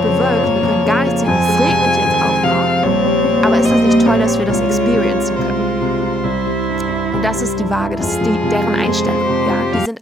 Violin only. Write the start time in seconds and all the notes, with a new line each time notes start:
Already playing: C#5
1.27 G#5
2.44 F5
2.84 C#5
3.65 D#5
4.06 C#5
4.50 C#5
5.36 C5
7.99 G#4
8.85 C5
9.73 F5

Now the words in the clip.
bewölkt und wir können gar nichts sehen und es regnet jetzt auch noch. Aber ist das nicht toll, dass wir das experiencen können? Und das ist die Waage, das ist die, deren Einstellung, ja. Die sind